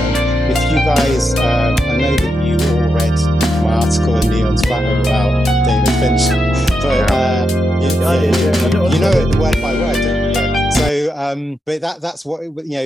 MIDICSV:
0, 0, Header, 1, 6, 480
1, 0, Start_track
1, 0, Key_signature, -2, "major"
1, 0, Tempo, 816327
1, 1285, Time_signature, 6, 3, 24, 8
1, 6403, End_track
2, 0, Start_track
2, 0, Title_t, "Electric slide guitar"
2, 0, Program_c, 0, 29
2, 0, Note_on_c, 0, 70, 77
2, 86, Note_on_c, 0, 74, 72
2, 98, Note_off_c, 0, 70, 0
2, 309, Note_off_c, 0, 74, 0
2, 326, Note_on_c, 0, 77, 80
2, 437, Note_off_c, 0, 77, 0
2, 452, Note_on_c, 0, 79, 77
2, 560, Note_off_c, 0, 79, 0
2, 565, Note_on_c, 0, 77, 81
2, 630, Note_off_c, 0, 77, 0
2, 808, Note_on_c, 0, 75, 71
2, 1045, Note_off_c, 0, 75, 0
2, 1048, Note_on_c, 0, 74, 75
2, 1158, Note_off_c, 0, 74, 0
2, 1172, Note_on_c, 0, 72, 62
2, 1281, Note_off_c, 0, 72, 0
2, 1288, Note_on_c, 0, 70, 67
2, 2463, Note_off_c, 0, 70, 0
2, 2737, Note_on_c, 0, 72, 88
2, 2954, Note_off_c, 0, 72, 0
2, 2980, Note_on_c, 0, 75, 77
2, 3196, Note_off_c, 0, 75, 0
2, 3218, Note_on_c, 0, 78, 86
2, 3335, Note_off_c, 0, 78, 0
2, 3343, Note_on_c, 0, 80, 72
2, 3446, Note_off_c, 0, 80, 0
2, 3458, Note_on_c, 0, 78, 84
2, 3698, Note_off_c, 0, 78, 0
2, 3708, Note_on_c, 0, 76, 69
2, 3943, Note_off_c, 0, 76, 0
2, 3946, Note_on_c, 0, 75, 78
2, 4058, Note_on_c, 0, 73, 64
2, 4059, Note_off_c, 0, 75, 0
2, 4163, Note_off_c, 0, 73, 0
2, 4182, Note_on_c, 0, 72, 75
2, 5349, Note_off_c, 0, 72, 0
2, 5603, Note_on_c, 0, 70, 82
2, 5826, Note_off_c, 0, 70, 0
2, 5851, Note_on_c, 0, 74, 75
2, 6070, Note_off_c, 0, 74, 0
2, 6090, Note_on_c, 0, 77, 78
2, 6198, Note_off_c, 0, 77, 0
2, 6200, Note_on_c, 0, 79, 79
2, 6313, Note_off_c, 0, 79, 0
2, 6323, Note_on_c, 0, 77, 82
2, 6403, Note_off_c, 0, 77, 0
2, 6403, End_track
3, 0, Start_track
3, 0, Title_t, "Tine electric piano"
3, 0, Program_c, 1, 4
3, 0, Control_c, 1, 64, 127
3, 0, Note_on_c, 1, 46, 55
3, 0, Note_on_c, 1, 60, 61
3, 0, Note_on_c, 1, 70, 58
3, 0, Note_on_c, 1, 74, 72
3, 0, Note_on_c, 1, 81, 56
3, 437, Note_off_c, 1, 60, 0
3, 439, Note_off_c, 1, 81, 0
3, 443, Note_off_c, 1, 70, 0
3, 444, Note_off_c, 1, 74, 0
3, 540, Note_off_c, 1, 46, 0
3, 556, Note_on_c, 1, 60, 54
3, 562, Note_on_c, 1, 69, 53
3, 569, Note_on_c, 1, 70, 50
3, 572, Note_on_c, 1, 71, 48
3, 607, Note_off_c, 1, 71, 0
3, 610, Note_on_c, 1, 72, 66
3, 1158, Note_off_c, 1, 60, 0
3, 1161, Note_off_c, 1, 69, 0
3, 1165, Note_off_c, 1, 70, 0
3, 1185, Note_off_c, 1, 72, 0
3, 1278, Note_on_c, 1, 55, 62
3, 1284, Note_on_c, 1, 51, 53
3, 1284, Note_on_c, 1, 63, 59
3, 1289, Note_on_c, 1, 65, 58
3, 1293, Control_c, 1, 64, 0
3, 1293, Note_on_c, 1, 73, 58
3, 1328, Note_off_c, 1, 73, 0
3, 1332, Note_on_c, 1, 74, 70
3, 1394, Control_c, 1, 64, 127
3, 1879, Note_off_c, 1, 55, 0
3, 1882, Note_off_c, 1, 63, 0
3, 1885, Note_off_c, 1, 65, 0
3, 1906, Note_off_c, 1, 74, 0
3, 1981, Note_off_c, 1, 51, 0
3, 2002, Note_on_c, 1, 55, 69
3, 2006, Note_on_c, 1, 63, 59
3, 2010, Note_on_c, 1, 65, 63
3, 2019, Note_on_c, 1, 77, 81
3, 2601, Note_off_c, 1, 55, 0
3, 2603, Note_off_c, 1, 63, 0
3, 2605, Note_off_c, 1, 65, 0
3, 2609, Note_off_c, 1, 77, 0
3, 2718, Note_on_c, 1, 58, 67
3, 2722, Note_on_c, 1, 63, 49
3, 2726, Note_on_c, 1, 48, 52
3, 2731, Note_on_c, 1, 68, 63
3, 2733, Control_c, 1, 64, 0
3, 2735, Note_on_c, 1, 72, 75
3, 2761, Note_on_c, 1, 64, 61
3, 2762, Note_off_c, 1, 63, 0
3, 2835, Control_c, 1, 64, 127
3, 3319, Note_off_c, 1, 58, 0
3, 3325, Note_off_c, 1, 68, 0
3, 3327, Note_off_c, 1, 72, 0
3, 3340, Note_off_c, 1, 64, 0
3, 3422, Note_off_c, 1, 48, 0
3, 3440, Note_on_c, 1, 58, 57
3, 3447, Note_on_c, 1, 63, 44
3, 3451, Note_on_c, 1, 68, 53
3, 3454, Note_on_c, 1, 76, 63
3, 3484, Note_off_c, 1, 63, 0
3, 3484, Note_on_c, 1, 64, 53
3, 4039, Note_off_c, 1, 58, 0
3, 4045, Note_off_c, 1, 68, 0
3, 4046, Note_off_c, 1, 76, 0
3, 4061, Note_off_c, 1, 64, 0
3, 4165, Note_on_c, 1, 56, 53
3, 4167, Note_on_c, 1, 65, 60
3, 4172, Control_c, 1, 64, 0
3, 4174, Note_on_c, 1, 67, 63
3, 4180, Note_on_c, 1, 75, 79
3, 4203, Note_off_c, 1, 56, 0
3, 4203, Note_on_c, 1, 57, 67
3, 4269, Control_c, 1, 64, 127
3, 4762, Note_off_c, 1, 65, 0
3, 4766, Note_off_c, 1, 67, 0
3, 4769, Note_off_c, 1, 75, 0
3, 4780, Note_off_c, 1, 57, 0
3, 4880, Note_on_c, 1, 57, 69
3, 4885, Note_on_c, 1, 65, 62
3, 4891, Note_on_c, 1, 67, 63
3, 4894, Note_on_c, 1, 72, 69
3, 5478, Note_off_c, 1, 57, 0
3, 5481, Note_off_c, 1, 65, 0
3, 5484, Note_off_c, 1, 67, 0
3, 5486, Note_off_c, 1, 72, 0
3, 5595, Note_on_c, 1, 57, 49
3, 5600, Note_on_c, 1, 43, 52
3, 5600, Note_on_c, 1, 65, 58
3, 5604, Note_on_c, 1, 67, 56
3, 5610, Control_c, 1, 64, 0
3, 5610, Note_on_c, 1, 74, 73
3, 5631, Note_on_c, 1, 58, 66
3, 5637, Note_off_c, 1, 57, 0
3, 5713, Control_c, 1, 64, 127
3, 6198, Note_off_c, 1, 65, 0
3, 6200, Note_off_c, 1, 67, 0
3, 6203, Note_off_c, 1, 74, 0
3, 6214, Note_off_c, 1, 58, 0
3, 6297, Note_off_c, 1, 43, 0
3, 6318, Note_on_c, 1, 58, 57
3, 6322, Note_on_c, 1, 65, 54
3, 6324, Note_on_c, 1, 46, 56
3, 6326, Note_on_c, 1, 68, 55
3, 6330, Control_c, 1, 64, 0
3, 6332, Note_on_c, 1, 73, 47
3, 6365, Note_off_c, 1, 73, 0
3, 6372, Note_on_c, 1, 77, 67
3, 6403, Note_off_c, 1, 46, 0
3, 6403, Note_off_c, 1, 58, 0
3, 6403, Note_off_c, 1, 65, 0
3, 6403, Note_off_c, 1, 68, 0
3, 6403, Note_off_c, 1, 77, 0
3, 6403, End_track
4, 0, Start_track
4, 0, Title_t, "Tonewheel organ"
4, 0, Program_c, 2, 16
4, 0, Note_on_c, 2, 50, 49
4, 0, Note_on_c, 2, 58, 49
4, 0, Note_on_c, 2, 60, 49
4, 0, Note_on_c, 2, 65, 48
4, 0, Note_on_c, 2, 72, 61
4, 1272, Note_off_c, 2, 50, 0
4, 1273, Note_off_c, 2, 60, 0
4, 1273, Note_off_c, 2, 65, 0
4, 1274, Note_off_c, 2, 72, 0
4, 1282, Note_on_c, 2, 53, 53
4, 1283, Note_on_c, 2, 65, 48
4, 1283, Note_on_c, 2, 67, 60
4, 1287, Note_on_c, 2, 74, 48
4, 2710, Note_off_c, 2, 65, 0
4, 2710, Note_off_c, 2, 67, 0
4, 2712, Note_off_c, 2, 74, 0
4, 2724, Note_on_c, 2, 64, 50
4, 2724, Note_on_c, 2, 68, 60
4, 2726, Note_on_c, 2, 60, 48
4, 4139, Note_off_c, 2, 53, 0
4, 4145, Note_off_c, 2, 58, 0
4, 4149, Note_off_c, 2, 64, 0
4, 4149, Note_off_c, 2, 68, 0
4, 4165, Note_on_c, 2, 57, 52
4, 4165, Note_on_c, 2, 65, 51
4, 4168, Note_on_c, 2, 51, 54
4, 4171, Note_on_c, 2, 67, 62
4, 5580, Note_off_c, 2, 60, 0
4, 5589, Note_off_c, 2, 57, 0
4, 5591, Note_off_c, 2, 51, 0
4, 5600, Note_on_c, 2, 58, 52
4, 5602, Note_on_c, 2, 55, 47
4, 5605, Note_on_c, 2, 50, 57
4, 6304, Note_off_c, 2, 67, 0
4, 6314, Note_off_c, 2, 55, 0
4, 6314, Note_off_c, 2, 58, 0
4, 6325, Note_on_c, 2, 56, 53
4, 6325, Note_on_c, 2, 58, 51
4, 6327, Note_on_c, 2, 68, 65
4, 6403, Note_off_c, 2, 50, 0
4, 6403, Note_off_c, 2, 56, 0
4, 6403, Note_off_c, 2, 58, 0
4, 6403, Note_off_c, 2, 65, 0
4, 6403, Note_off_c, 2, 68, 0
4, 6403, End_track
5, 0, Start_track
5, 0, Title_t, "Fingered electric bass"
5, 0, Program_c, 3, 33
5, 0, Note_on_c, 3, 34, 83
5, 1023, Note_off_c, 3, 34, 0
5, 1046, Note_on_c, 3, 38, 73
5, 1267, Note_off_c, 3, 38, 0
5, 2478, Note_on_c, 3, 34, 76
5, 2702, Note_off_c, 3, 34, 0
5, 2724, Note_on_c, 3, 36, 80
5, 3900, Note_off_c, 3, 36, 0
5, 3929, Note_on_c, 3, 30, 73
5, 4148, Note_off_c, 3, 30, 0
5, 4165, Note_on_c, 3, 41, 91
5, 5340, Note_off_c, 3, 41, 0
5, 5361, Note_on_c, 3, 29, 71
5, 5583, Note_off_c, 3, 29, 0
5, 5601, Note_on_c, 3, 31, 83
5, 6298, Note_off_c, 3, 31, 0
5, 6319, Note_on_c, 3, 34, 77
5, 6403, Note_off_c, 3, 34, 0
5, 6403, End_track
6, 0, Start_track
6, 0, Title_t, "Drums"
6, 90, Note_on_c, 9, 42, 42
6, 148, Note_off_c, 9, 42, 0
6, 327, Note_on_c, 9, 42, 58
6, 386, Note_off_c, 9, 42, 0
6, 566, Note_on_c, 9, 42, 81
6, 578, Note_on_c, 9, 38, 95
6, 625, Note_off_c, 9, 42, 0
6, 637, Note_off_c, 9, 38, 0
6, 801, Note_on_c, 9, 42, 42
6, 860, Note_off_c, 9, 42, 0
6, 1041, Note_on_c, 9, 42, 59
6, 1046, Note_on_c, 9, 36, 87
6, 1100, Note_off_c, 9, 42, 0
6, 1105, Note_off_c, 9, 36, 0
6, 1283, Note_on_c, 9, 36, 89
6, 1283, Note_on_c, 9, 42, 74
6, 1342, Note_off_c, 9, 36, 0
6, 1342, Note_off_c, 9, 42, 0
6, 1523, Note_on_c, 9, 42, 41
6, 1532, Note_on_c, 9, 38, 30
6, 1582, Note_off_c, 9, 42, 0
6, 1590, Note_off_c, 9, 38, 0
6, 1763, Note_on_c, 9, 42, 59
6, 1822, Note_off_c, 9, 42, 0
6, 2004, Note_on_c, 9, 42, 86
6, 2015, Note_on_c, 9, 38, 99
6, 2062, Note_off_c, 9, 42, 0
6, 2074, Note_off_c, 9, 38, 0
6, 2242, Note_on_c, 9, 42, 40
6, 2301, Note_off_c, 9, 42, 0
6, 2481, Note_on_c, 9, 42, 64
6, 2540, Note_off_c, 9, 42, 0
6, 2725, Note_on_c, 9, 36, 93
6, 2725, Note_on_c, 9, 42, 65
6, 2784, Note_off_c, 9, 36, 0
6, 2784, Note_off_c, 9, 42, 0
6, 2966, Note_on_c, 9, 42, 38
6, 3025, Note_off_c, 9, 42, 0
6, 3207, Note_on_c, 9, 42, 60
6, 3265, Note_off_c, 9, 42, 0
6, 3444, Note_on_c, 9, 42, 86
6, 3456, Note_on_c, 9, 38, 94
6, 3503, Note_off_c, 9, 42, 0
6, 3515, Note_off_c, 9, 38, 0
6, 3684, Note_on_c, 9, 42, 40
6, 3743, Note_off_c, 9, 42, 0
6, 3925, Note_on_c, 9, 42, 58
6, 3929, Note_on_c, 9, 36, 87
6, 3983, Note_off_c, 9, 42, 0
6, 3988, Note_off_c, 9, 36, 0
6, 4164, Note_on_c, 9, 42, 75
6, 4166, Note_on_c, 9, 36, 99
6, 4223, Note_off_c, 9, 42, 0
6, 4225, Note_off_c, 9, 36, 0
6, 4404, Note_on_c, 9, 42, 45
6, 4463, Note_off_c, 9, 42, 0
6, 4645, Note_on_c, 9, 42, 59
6, 4703, Note_off_c, 9, 42, 0
6, 4897, Note_on_c, 9, 38, 51
6, 4956, Note_off_c, 9, 38, 0
6, 5016, Note_on_c, 9, 38, 45
6, 5075, Note_off_c, 9, 38, 0
6, 5126, Note_on_c, 9, 48, 60
6, 5185, Note_off_c, 9, 48, 0
6, 5247, Note_on_c, 9, 47, 53
6, 5305, Note_off_c, 9, 47, 0
6, 5366, Note_on_c, 9, 45, 72
6, 5424, Note_off_c, 9, 45, 0
6, 5485, Note_on_c, 9, 43, 71
6, 5544, Note_off_c, 9, 43, 0
6, 5604, Note_on_c, 9, 36, 98
6, 5607, Note_on_c, 9, 49, 62
6, 5663, Note_off_c, 9, 36, 0
6, 5665, Note_off_c, 9, 49, 0
6, 5844, Note_on_c, 9, 42, 42
6, 5903, Note_off_c, 9, 42, 0
6, 6082, Note_on_c, 9, 42, 58
6, 6141, Note_off_c, 9, 42, 0
6, 6320, Note_on_c, 9, 42, 82
6, 6332, Note_on_c, 9, 38, 101
6, 6379, Note_off_c, 9, 42, 0
6, 6391, Note_off_c, 9, 38, 0
6, 6403, End_track
0, 0, End_of_file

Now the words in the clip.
And if you guys, uh, I know that you all read my article in Neon's Flatter about David Fincher, but Yeah. uh, yeah, Yeah, did, you, yeah. You- you know it word by word, don't you? Yeah. So, um, but that that's what you know.